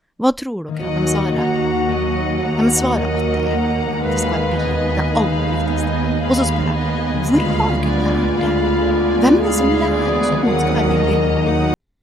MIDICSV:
0, 0, Header, 1, 8, 480
1, 0, Start_track
1, 0, Key_signature, -6, "minor"
1, 0, Tempo, 1115242
1, 338, Time_signature, 3, 2, 24, 8
1, 817, Tempo, 1081081
1, 3697, Tempo, 1032702
1, 5257, End_track
2, 0, Start_track
2, 0, Title_t, "Violin section"
2, 0, Program_c, 0, 48
2, 339, Note_on_c, 0, 78, 36
2, 562, Note_off_c, 0, 78, 0
2, 583, Note_on_c, 0, 82, 31
2, 819, Note_off_c, 0, 82, 0
2, 822, Note_on_c, 0, 78, 31
2, 1060, Note_off_c, 0, 78, 0
2, 1063, Note_on_c, 0, 82, 30
2, 1297, Note_off_c, 0, 82, 0
2, 1298, Note_on_c, 0, 78, 30
2, 1517, Note_off_c, 0, 78, 0
2, 1533, Note_on_c, 0, 82, 32
2, 1772, Note_off_c, 0, 82, 0
2, 1776, Note_on_c, 0, 83, 30
2, 1997, Note_off_c, 0, 83, 0
2, 2017, Note_on_c, 0, 80, 31
2, 2254, Note_on_c, 0, 83, 33
2, 2255, Note_off_c, 0, 80, 0
2, 2494, Note_on_c, 0, 80, 31
2, 2496, Note_off_c, 0, 83, 0
2, 2736, Note_off_c, 0, 80, 0
2, 2738, Note_on_c, 0, 83, 33
2, 2961, Note_off_c, 0, 83, 0
2, 2978, Note_on_c, 0, 80, 32
2, 3219, Note_off_c, 0, 80, 0
2, 3221, Note_on_c, 0, 83, 32
2, 3445, Note_off_c, 0, 83, 0
2, 3466, Note_on_c, 0, 80, 35
2, 3699, Note_on_c, 0, 83, 32
2, 3700, Note_off_c, 0, 80, 0
2, 3940, Note_off_c, 0, 83, 0
2, 3943, Note_on_c, 0, 80, 36
2, 4182, Note_off_c, 0, 80, 0
2, 4186, Note_on_c, 0, 83, 35
2, 4406, Note_off_c, 0, 83, 0
2, 4426, Note_on_c, 0, 80, 33
2, 4662, Note_off_c, 0, 80, 0
2, 4665, Note_on_c, 0, 87, 35
2, 4885, Note_off_c, 0, 87, 0
2, 4896, Note_on_c, 0, 82, 36
2, 5135, Note_off_c, 0, 82, 0
2, 5135, Note_on_c, 0, 87, 33
2, 5257, Note_off_c, 0, 87, 0
2, 5257, End_track
3, 0, Start_track
3, 0, Title_t, "Violin section"
3, 0, Program_c, 1, 48
3, 338, Note_on_c, 1, 75, 31
3, 562, Note_off_c, 1, 75, 0
3, 580, Note_on_c, 1, 78, 32
3, 818, Note_off_c, 1, 78, 0
3, 818, Note_on_c, 1, 75, 32
3, 1058, Note_off_c, 1, 75, 0
3, 1058, Note_on_c, 1, 78, 28
3, 1294, Note_off_c, 1, 78, 0
3, 1300, Note_on_c, 1, 75, 35
3, 1518, Note_off_c, 1, 75, 0
3, 1534, Note_on_c, 1, 78, 31
3, 1772, Note_off_c, 1, 78, 0
3, 1773, Note_on_c, 1, 77, 36
3, 1995, Note_off_c, 1, 77, 0
3, 2014, Note_on_c, 1, 75, 31
3, 2254, Note_off_c, 1, 75, 0
3, 2257, Note_on_c, 1, 77, 31
3, 2497, Note_off_c, 1, 77, 0
3, 2504, Note_on_c, 1, 75, 35
3, 2740, Note_on_c, 1, 77, 34
3, 2741, Note_off_c, 1, 75, 0
3, 2961, Note_off_c, 1, 77, 0
3, 2980, Note_on_c, 1, 75, 30
3, 3220, Note_off_c, 1, 75, 0
3, 3223, Note_on_c, 1, 77, 38
3, 3446, Note_off_c, 1, 77, 0
3, 3464, Note_on_c, 1, 74, 34
3, 3699, Note_off_c, 1, 74, 0
3, 3700, Note_on_c, 1, 77, 32
3, 3939, Note_on_c, 1, 74, 35
3, 3941, Note_off_c, 1, 77, 0
3, 4176, Note_on_c, 1, 77, 40
3, 4181, Note_off_c, 1, 74, 0
3, 4401, Note_off_c, 1, 77, 0
3, 4421, Note_on_c, 1, 74, 37
3, 4658, Note_on_c, 1, 78, 43
3, 4659, Note_off_c, 1, 74, 0
3, 4881, Note_off_c, 1, 78, 0
3, 4898, Note_on_c, 1, 75, 37
3, 5136, Note_off_c, 1, 75, 0
3, 5136, Note_on_c, 1, 78, 37
3, 5257, Note_off_c, 1, 78, 0
3, 5257, End_track
4, 0, Start_track
4, 0, Title_t, "Clarinet"
4, 0, Program_c, 2, 71
4, 338, Note_on_c, 2, 66, 50
4, 1296, Note_on_c, 2, 70, 60
4, 1302, Note_off_c, 2, 66, 0
4, 1768, Note_off_c, 2, 70, 0
4, 1771, Note_on_c, 2, 71, 58
4, 2255, Note_on_c, 2, 63, 49
4, 2262, Note_off_c, 2, 71, 0
4, 2978, Note_off_c, 2, 63, 0
4, 3215, Note_on_c, 2, 65, 56
4, 4180, Note_on_c, 2, 68, 59
4, 4187, Note_off_c, 2, 65, 0
4, 4652, Note_off_c, 2, 68, 0
4, 4655, Note_on_c, 2, 70, 66
4, 5134, Note_on_c, 2, 63, 58
4, 5141, Note_off_c, 2, 70, 0
4, 5257, Note_off_c, 2, 63, 0
4, 5257, End_track
5, 0, Start_track
5, 0, Title_t, "Harp"
5, 0, Program_c, 3, 46
5, 292, Note_on_c, 3, 51, 29
5, 300, Note_on_c, 3, 58, 27
5, 309, Note_on_c, 3, 63, 24
5, 320, Note_on_c, 3, 70, 25
5, 1687, Note_off_c, 3, 51, 0
5, 1692, Note_on_c, 3, 51, 31
5, 1712, Note_on_c, 3, 56, 26
5, 1732, Note_on_c, 3, 65, 26
5, 1753, Note_on_c, 3, 71, 26
5, 1780, Note_off_c, 3, 58, 0
5, 1780, Note_off_c, 3, 70, 0
5, 2025, Note_off_c, 3, 63, 0
5, 3139, Note_on_c, 3, 50, 33
5, 3153, Note_off_c, 3, 56, 0
5, 3158, Note_on_c, 3, 56, 28
5, 3173, Note_off_c, 3, 65, 0
5, 3179, Note_on_c, 3, 65, 27
5, 3194, Note_off_c, 3, 71, 0
5, 3198, Note_off_c, 3, 51, 0
5, 3199, Note_on_c, 3, 71, 24
5, 4576, Note_on_c, 3, 51, 33
5, 4597, Note_on_c, 3, 54, 32
5, 4618, Note_on_c, 3, 66, 31
5, 4637, Note_off_c, 3, 50, 0
5, 4640, Note_on_c, 3, 70, 27
5, 4647, Note_off_c, 3, 56, 0
5, 4658, Note_off_c, 3, 65, 0
5, 4668, Note_off_c, 3, 71, 0
5, 5257, Note_off_c, 3, 51, 0
5, 5257, Note_off_c, 3, 54, 0
5, 5257, Note_off_c, 3, 66, 0
5, 5257, Note_off_c, 3, 70, 0
5, 5257, End_track
6, 0, Start_track
6, 0, Title_t, "Viola section"
6, 0, Program_c, 4, 48
6, 337, Note_on_c, 4, 54, 36
6, 561, Note_off_c, 4, 54, 0
6, 581, Note_on_c, 4, 58, 31
6, 817, Note_on_c, 4, 54, 30
6, 818, Note_off_c, 4, 58, 0
6, 1057, Note_off_c, 4, 54, 0
6, 1061, Note_on_c, 4, 58, 32
6, 1295, Note_off_c, 4, 58, 0
6, 1296, Note_on_c, 4, 54, 32
6, 1516, Note_off_c, 4, 54, 0
6, 1531, Note_on_c, 4, 58, 34
6, 1770, Note_off_c, 4, 58, 0
6, 1771, Note_on_c, 4, 56, 38
6, 1994, Note_off_c, 4, 56, 0
6, 2011, Note_on_c, 4, 59, 30
6, 2252, Note_off_c, 4, 59, 0
6, 2253, Note_on_c, 4, 56, 32
6, 2495, Note_off_c, 4, 56, 0
6, 2495, Note_on_c, 4, 59, 35
6, 2735, Note_on_c, 4, 56, 34
6, 2736, Note_off_c, 4, 59, 0
6, 2959, Note_off_c, 4, 56, 0
6, 2976, Note_on_c, 4, 59, 35
6, 3217, Note_on_c, 4, 56, 37
6, 3218, Note_off_c, 4, 59, 0
6, 3443, Note_off_c, 4, 56, 0
6, 3460, Note_on_c, 4, 59, 31
6, 3694, Note_on_c, 4, 56, 35
6, 3697, Note_off_c, 4, 59, 0
6, 3938, Note_off_c, 4, 56, 0
6, 3941, Note_on_c, 4, 59, 36
6, 4182, Note_off_c, 4, 59, 0
6, 4183, Note_on_c, 4, 56, 34
6, 4405, Note_off_c, 4, 56, 0
6, 4420, Note_on_c, 4, 59, 39
6, 4658, Note_on_c, 4, 54, 39
6, 4659, Note_off_c, 4, 59, 0
6, 4881, Note_off_c, 4, 54, 0
6, 4900, Note_on_c, 4, 58, 33
6, 5134, Note_on_c, 4, 54, 41
6, 5137, Note_off_c, 4, 58, 0
6, 5257, Note_off_c, 4, 54, 0
6, 5257, End_track
7, 0, Start_track
7, 0, Title_t, "Cello section"
7, 0, Program_c, 5, 48
7, 340, Note_on_c, 5, 39, 41
7, 762, Note_off_c, 5, 39, 0
7, 818, Note_on_c, 5, 39, 37
7, 1238, Note_off_c, 5, 39, 0
7, 1296, Note_on_c, 5, 39, 42
7, 1715, Note_off_c, 5, 39, 0
7, 1773, Note_on_c, 5, 39, 43
7, 2196, Note_off_c, 5, 39, 0
7, 2254, Note_on_c, 5, 39, 43
7, 2680, Note_off_c, 5, 39, 0
7, 2738, Note_on_c, 5, 39, 45
7, 3162, Note_off_c, 5, 39, 0
7, 3221, Note_on_c, 5, 38, 47
7, 3643, Note_off_c, 5, 38, 0
7, 3698, Note_on_c, 5, 38, 46
7, 4124, Note_off_c, 5, 38, 0
7, 4180, Note_on_c, 5, 38, 42
7, 4602, Note_off_c, 5, 38, 0
7, 4658, Note_on_c, 5, 39, 54
7, 5080, Note_off_c, 5, 39, 0
7, 5139, Note_on_c, 5, 39, 51
7, 5257, Note_off_c, 5, 39, 0
7, 5257, End_track
8, 0, Start_track
8, 0, Title_t, "Double bass section"
8, 0, Program_c, 6, 48
8, 338, Note_on_c, 6, 39, 49
8, 761, Note_off_c, 6, 39, 0
8, 815, Note_on_c, 6, 39, 44
8, 1237, Note_off_c, 6, 39, 0
8, 1293, Note_on_c, 6, 39, 36
8, 1714, Note_off_c, 6, 39, 0
8, 1771, Note_on_c, 6, 39, 46
8, 2195, Note_off_c, 6, 39, 0
8, 2252, Note_on_c, 6, 39, 47
8, 2679, Note_off_c, 6, 39, 0
8, 2734, Note_on_c, 6, 39, 39
8, 3159, Note_off_c, 6, 39, 0
8, 3216, Note_on_c, 6, 38, 44
8, 3640, Note_off_c, 6, 38, 0
8, 3695, Note_on_c, 6, 38, 47
8, 4123, Note_off_c, 6, 38, 0
8, 4177, Note_on_c, 6, 38, 38
8, 4601, Note_off_c, 6, 38, 0
8, 4656, Note_on_c, 6, 39, 47
8, 5078, Note_off_c, 6, 39, 0
8, 5132, Note_on_c, 6, 39, 48
8, 5257, Note_off_c, 6, 39, 0
8, 5257, End_track
0, 0, End_of_file